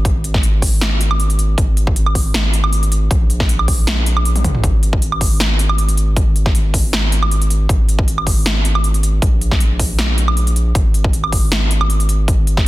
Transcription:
0.00 1.56 G#1 medium
0.05 kick loud
0.05 closed hi-hat medium
0.24 closed hi-hat medium
0.34 kick loud
0.34 snare soft
0.43 closed hi-hat medium
0.62 kick medium
0.62 open hi-hat loud
0.81 snare loud
0.81 closed hi-hat medium
1.01 closed hi-hat medium
1.11 high woodblock medium
1.20 closed hi-hat medium
1.30 closed hi-hat medium
1.39 closed hi-hat medium
1.58 3.09 G#1 medium
1.58 kick loud
1.58 closed hi-hat medium
1.77 closed hi-hat medium
1.87 kick loud
1.96 closed hi-hat medium
2.06 high woodblock medium
2.15 kick medium
2.15 open hi-hat loud
2.34 snare loud
2.34 closed hi-hat medium
2.53 closed hi-hat medium
2.64 high woodblock medium
2.73 closed hi-hat medium
2.83 closed hi-hat medium
2.92 closed hi-hat medium
3.11 4.62 A#1 medium
3.11 kick loud
3.11 closed hi-hat medium
3.30 closed hi-hat medium
3.40 kick loud
3.40 snare soft
3.49 closed hi-hat medium
3.59 high woodblock medium
3.68 kick medium
3.68 open hi-hat loud
3.87 snare loud
3.87 closed hi-hat medium
4.06 closed hi-hat medium
4.17 high woodblock medium
4.25 closed hi-hat medium
4.36 closed hi-hat medium
4.36 high tom medium
4.44 kick medium
4.44 closed hi-hat medium
4.44 mid tom medium
4.55 mid tom medium
4.64 7.68 G#1 medium
4.64 kick loud
4.64 closed hi-hat medium
4.83 closed hi-hat medium
4.93 kick loud
5.02 closed hi-hat medium
5.12 high woodblock medium
5.21 kick medium
5.21 open hi-hat loud
5.40 snare loud
5.40 closed hi-hat medium
5.59 closed hi-hat medium
5.69 high woodblock medium
5.78 closed hi-hat medium
5.89 closed hi-hat medium
5.97 closed hi-hat medium
6.17 kick loud
6.17 closed hi-hat medium
6.36 closed hi-hat medium
6.46 kick loud
6.46 snare soft
6.55 closed hi-hat medium
6.74 kick medium
6.74 open hi-hat medium
6.93 snare loud
6.93 closed hi-hat medium
7.12 closed hi-hat medium
7.23 high woodblock medium
7.31 closed hi-hat medium
7.42 closed hi-hat medium
7.50 closed hi-hat medium
7.69 9.20 G#1 medium
7.69 kick loud
7.69 closed hi-hat medium
7.89 closed hi-hat medium
7.99 kick loud
8.08 closed hi-hat medium
8.18 high woodblock medium
8.27 kick medium
8.27 open hi-hat medium
8.46 snare loud
8.46 closed hi-hat medium
8.65 closed hi-hat medium
8.75 high woodblock medium
8.84 closed hi-hat medium
8.94 closed hi-hat medium
9.03 closed hi-hat medium
9.22 10.73 A#1 medium
9.22 kick loud
9.22 closed hi-hat medium
9.41 closed hi-hat medium
9.51 kick loud
9.51 snare soft
9.60 closed hi-hat medium
9.79 kick medium
9.79 open hi-hat medium
9.99 snare loud
9.99 closed hi-hat medium
10.18 closed hi-hat medium
10.28 high woodblock medium
10.37 closed hi-hat medium
10.47 closed hi-hat medium
10.56 closed hi-hat medium
10.75 12.68 G#1 medium
10.75 kick loud
10.75 closed hi-hat medium
10.94 closed hi-hat medium
11.04 kick loud
11.13 closed hi-hat medium
11.24 high woodblock medium
11.32 kick medium
11.32 open hi-hat loud
11.52 snare loud
11.52 closed hi-hat medium
11.71 closed hi-hat medium
11.81 high woodblock medium
11.90 closed hi-hat medium
12.00 closed hi-hat medium
12.09 closed hi-hat medium
12.28 kick loud
12.28 closed hi-hat medium
12.47 closed hi-hat medium
12.57 kick loud
12.57 snare soft

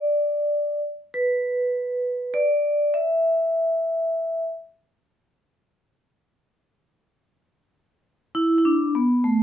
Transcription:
0.00 0.79 D5 medium
1.14 2.38 B4 medium
2.34 2.96 D5 medium
2.94 4.41 E5 medium
8.35 8.57 E4 medium
8.58 8.65 E4 medium
8.65 8.93 D4 medium
8.95 9.23 B3 medium
9.24 9.42 A3 medium

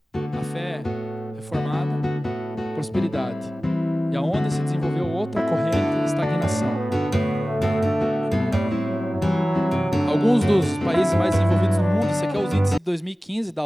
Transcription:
0.14 0.80 D3 medium
0.14 0.24 A3 soft
0.14 0.25 B3 soft
0.14 0.25 F#4 medium
0.33 0.79 A3 soft
0.33 0.79 B3 soft
0.33 0.79 F#4 medium
0.84 1.50 A2 medium
0.84 1.29 A3 soft
0.84 1.29 B3 soft
0.84 1.29 F#4 soft
1.53 2.20 D3 medium
1.53 1.65 A3 soft
1.53 1.66 B3 soft
1.53 1.66 F#4 medium
1.72 2.01 A3 medium
1.72 2.01 B3 medium
1.72 2.02 F#4 medium
2.03 2.16 A3 medium
2.03 2.17 B3 medium
2.03 2.17 F#4 medium
2.24 2.90 A2 medium
2.24 2.53 A3 soft
2.24 2.53 B3 medium
2.24 2.53 F#4 medium
2.57 2.80 A3 soft
2.57 2.81 B3 medium
2.57 2.81 F#4 medium
2.94 3.60 A2 medium
2.94 3.04 G3 medium
2.94 3.04 C4 medium
2.94 3.05 E4 medium
3.13 3.59 G3 medium
3.13 3.59 C4 medium
3.13 3.59 E4 medium
3.63 4.30 E3 medium
3.63 4.27 G3 soft
3.63 4.28 C4 medium
3.63 4.28 E4 soft
4.33 4.99 D3 medium
4.33 4.45 A3 medium
4.33 4.45 C4 soft
4.33 4.45 F#4 medium
4.51 4.80 A3 medium
4.51 4.80 C4 medium
4.51 4.81 F#4 medium
4.82 5.30 A3 medium
4.82 5.31 C4 medium
4.82 5.31 F#4 medium
5.03 5.69 A2 medium
5.36 5.60 A3 medium
5.36 5.60 C4 soft
5.36 6.20 E4 medium
5.36 5.60 F#4 medium
5.72 6.32 D3 loud
5.72 6.40 D3 medium
5.72 6.06 A3 medium
5.72 6.06 B3 medium
5.72 6.06 F#4 medium
6.22 6.53 A3 medium
6.22 6.53 B3 medium
6.22 6.77 D4 medium
6.22 6.53 F#4 medium
6.42 6.87 A2 medium
6.42 7.09 A2 medium
6.61 6.90 A3 medium
6.61 6.90 B3 medium
6.61 6.90 F#4 medium
6.76 7.45 B3 medium
6.92 7.08 D3 medium
6.92 7.05 A3 medium
6.92 7.05 B3 medium
6.92 7.06 F#4 medium
7.12 7.57 A2 loud
7.12 7.79 D3 soft
7.12 7.59 A3 soft
7.12 7.59 B3 soft
7.12 7.60 F#4 medium
7.46 8.47 A3 medium
7.61 7.78 A2 medium
7.61 7.92 A3 medium
7.61 7.93 B3 medium
7.61 7.93 F#4 medium
7.82 8.49 A2 medium
7.82 8.27 D3 medium
8.01 8.30 A3 medium
8.01 8.30 B3 medium
8.01 8.30 F#4 medium
8.31 8.48 B2 medium
8.31 8.69 G3 medium
8.31 8.70 C4 medium
8.31 8.70 E4 medium
8.52 9.18 A2 medium
8.52 9.12 A2 medium
8.52 8.68 G3 medium
8.71 9.17 G3 medium
8.71 9.17 C4 medium
8.71 9.17 E4 medium
8.86 10.65 F#3 medium
9.22 9.88 E3 soft
9.22 9.67 E3 medium
9.22 9.42 G3 medium
9.22 9.42 C4 soft
9.22 9.43 E4 medium
9.55 9.76 G3 soft
9.55 9.77 C4 soft
9.55 9.77 E4 medium
9.71 9.87 C3 medium
9.92 10.58 D3 medium
9.92 10.37 D3 medium
9.92 10.24 A3 soft
9.92 10.25 C4 soft
9.92 10.25 F#4 medium
10.41 10.57 A2 medium
10.41 10.72 A3 medium
10.41 10.72 C4 medium
10.41 10.73 F#4 medium
10.62 11.28 A2 medium
10.62 11.06 D3 medium
10.81 10.92 A3 medium
10.81 10.92 C4 medium
10.81 10.92 F#4 medium
10.94 11.18 A3 soft
10.94 11.19 C4 medium
10.94 11.82 E4 loud
10.94 11.19 F#4 medium
11.12 11.27 G#2 medium
11.32 11.98 G2 medium
11.32 11.91 G2 loud
11.32 11.44 F#3 medium
11.32 11.44 B3 medium
11.32 11.44 D4 medium
11.50 11.96 F#3 medium
11.50 11.96 B3 medium
11.50 11.97 D4 medium
11.80 12.36 D4 medium
12.02 12.46 D3 medium
12.02 12.68 D3 soft
12.02 12.22 F#3 medium
12.02 12.22 B3 medium
12.02 12.23 D4 medium
12.34 12.65 F#3 soft
12.34 12.78 B3 medium
12.34 12.65 B3 soft
12.34 12.65 D4 medium
12.51 12.67 G2 medium
12.71 12.78 G2 medium
12.71 12.78 D3 medium
12.71 12.78 F#3 medium
12.71 12.78 B3 soft
12.71 12.78 D4 medium

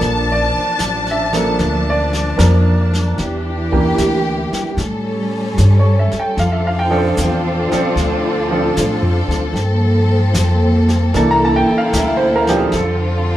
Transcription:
0.00 0.51 A#1 medium
0.00 0.75 F3 medium
0.00 0.75 A#3 medium
0.00 0.75 D4 medium
0.00 4.73 D4 medium
0.00 0.76 A4 medium
0.00 3.14 A5 medium
0.00 brush sweep soft
0.00 snare soft
0.04 3.17 F3 medium
0.32 1.05 D5 medium
0.56 muted upright bass stroke soft
0.79 1.57 A1 medium
0.79 snare soft
0.79 hi-hat pedal soft
1.07 snare soft
1.11 1.84 E5 medium
1.33 1.56 F3 medium
1.33 1.57 A#3 medium
1.33 1.57 D4 medium
1.33 1.57 A4 medium
1.33 snare soft
1.59 2.36 D2 medium
1.59 brush sweep soft
1.59 snare soft
1.90 2.15 D5 medium
2.13 snare soft
2.37 3.16 F2 medium
2.37 2.87 F3 medium
2.37 2.87 A#3 medium
2.37 2.87 D4 soft
2.37 2.88 A#4 medium
2.37 snare medium
2.37 hi-hat pedal soft
2.94 snare soft
3.18 3.96 E2 medium
3.18 4.77 E3 medium
3.18 4.77 G4 medium
3.18 brush sweep soft
3.18 snare soft
3.72 4.72 E3 medium
3.72 4.72 A#3 medium
3.72 4.72 D4 soft
3.72 4.72 G4 medium
3.72 kick soft
3.98 4.49 D2 medium
3.98 snare medium
3.98 hi-hat pedal soft
4.52 muted upright bass stroke soft
4.52 snare soft
4.77 5.54 A2 medium
4.77 6.37 G3 medium
4.77 6.36 C#4 medium
4.77 13.37 A4 medium
4.77 brush sweep soft
4.77 snare soft
5.58 6.09 G2 medium
5.58 snare medium
5.58 hi-hat pedal medium
5.80 6.09 C#5 medium
5.99 6.18 E5 medium
6.12 muted upright bass stroke soft
6.12 snare soft
6.20 6.34 G5 medium
6.37 7.15 F2 medium
6.37 9.53 C4 medium
6.37 9.53 D4 medium
6.37 9.53 F4 medium
6.37 6.56 F5 medium
6.37 brush sweep soft
6.37 snare soft
6.52 6.62 E5 medium
6.67 6.93 F5 medium
6.79 6.97 G5 medium
6.91 7.14 F3 medium
6.91 7.14 C4 medium
6.91 7.14 D4 medium
6.91 7.14 A4 medium
6.98 8.96 C5 medium
7.17 7.68 E2 medium
7.17 snare medium
7.17 hi-hat pedal medium
7.72 7.94 F3 medium
7.72 7.94 C4 medium
7.72 7.95 D4 medium
7.72 7.95 A4 medium
7.72 muted upright bass stroke soft
7.72 snare soft
7.96 8.73 D2 medium
7.96 brush sweep soft
7.96 snare soft
8.51 8.73 F3 medium
8.51 8.74 C4 medium
8.51 8.74 D4 soft
8.51 8.74 A4 medium
8.77 9.01 A2 medium
8.77 snare medium
8.77 hi-hat pedal medium
9.02 9.27 F2 medium
9.28 9.52 D2 medium
9.28 snare soft
9.53 10.31 G2 medium
9.53 brush sweep soft
9.53 snare soft
9.57 11.13 F3 medium
9.57 12.70 A#3 medium
9.57 11.13 C4 medium
10.34 11.11 F2 medium
10.34 snare medium
10.34 hi-hat pedal medium
10.89 snare soft
11.14 11.64 C2 medium
11.14 13.37 D3 medium
11.14 11.63 E3 medium
11.14 11.63 A#3 medium
11.14 11.63 D4 soft
11.14 12.71 E4 medium
11.14 11.64 A4 medium
11.14 11.33 A5 medium
11.14 brush sweep soft
11.14 snare soft
11.31 11.39 A#5 medium
11.45 11.70 A5 medium
11.56 11.74 G5 medium
11.69 muted upright bass stroke soft
11.78 11.91 F5 medium
11.93 12.70 D2 medium
11.93 snare medium
11.93 hi-hat pedal medium
11.98 12.22 E5 medium
12.17 12.45 C5 medium
12.36 12.53 A#4 medium
12.47 12.70 F3 medium
12.47 12.70 C4 medium
12.47 12.70 D4 medium
12.47 12.71 G4 medium
12.47 snare soft
12.57 12.70 G#4 medium
12.72 13.37 F2 medium
12.72 13.37 C4 medium
12.72 13.37 F4 medium
12.72 13.37 A4 medium
12.72 brush sweep soft
12.72 snare soft

